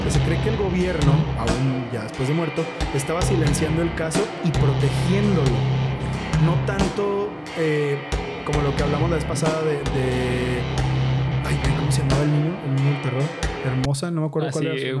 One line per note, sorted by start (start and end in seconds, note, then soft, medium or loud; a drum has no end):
0.00 0.11 F#1 medium
0.00 0.14 F#2 loud
0.00 floor tom medium
0.14 0.53 C1 medium
0.14 0.55 C2 loud
0.14 kick loud
0.14 crash medium
0.56 0.67 C1 medium
0.56 0.67 C2 medium
0.68 0.99 C1 medium
0.68 0.94 C2 medium
0.81 crash medium
1.02 1.21 D#1 loud
1.02 1.21 D#2 loud
1.02 kick loud
1.21 1.45 C1 medium
1.21 1.42 C2 medium
1.47 kick loud
1.47 snare loud
1.47 crash medium
2.14 crash medium
2.57 snare soft
2.81 kick loud
2.81 crash medium
3.21 3.45 C1 medium
3.21 3.46 C2 loud
3.21 kick loud
3.47 3.66 F1 loud
3.47 3.66 F2 medium
3.47 kick loud
3.47 crash medium
3.67 3.98 C1 medium
3.67 3.96 C2 medium
4.01 muted distorted electric guitar stroke medium
4.01 muted fingered electric bass stroke soft
4.13 snare loud
4.13 crash medium
4.54 5.42 C1 loud
4.54 5.45 C2 loud
4.54 kick loud
4.80 crash medium
5.22 snare soft
5.46 5.84 C1 medium
5.46 5.86 C2 loud
5.46 kick loud
5.46 crash medium
5.88 5.99 C1 medium
5.88 5.99 C2 medium
6.00 6.31 C1 medium
6.00 6.25 C2 medium
6.13 crash medium
6.33 6.52 D#1 loud
6.33 6.52 D#2 loud
6.33 kick loud
6.54 6.77 C1 medium
6.54 6.74 C2 medium
6.79 kick loud
6.79 snare loud
6.79 crash medium
7.46 crash medium
8.12 kick loud
8.12 crash medium
8.53 8.77 C1 medium
8.53 8.78 C2 medium
8.53 kick loud
8.78 8.98 F1 loud
8.78 8.98 F2 loud
8.78 kick loud
8.78 crash medium
8.99 9.30 C1 medium
8.99 9.27 C2 medium
9.32 muted distorted electric guitar stroke medium
9.32 muted fingered electric bass stroke soft
9.45 snare loud
9.45 crash medium
9.86 10.74 C1 loud
9.86 10.77 C2 loud
9.86 kick loud
10.11 crash medium
10.78 11.16 C1 medium
10.78 11.18 C2 loud
10.78 kick loud
10.78 crash medium
11.18 11.30 C1 medium
11.18 11.30 C2 medium
11.31 11.62 C1 medium
11.31 11.56 C2 medium
11.44 crash medium
11.64 11.84 D#1 medium
11.64 11.83 D#2 medium
11.64 kick loud
11.85 12.08 C1 medium
11.85 12.05 C2 medium
12.10 kick loud
12.10 snare loud
12.10 crash medium
12.77 crash medium
13.19 snare soft
13.43 kick loud
13.43 crash medium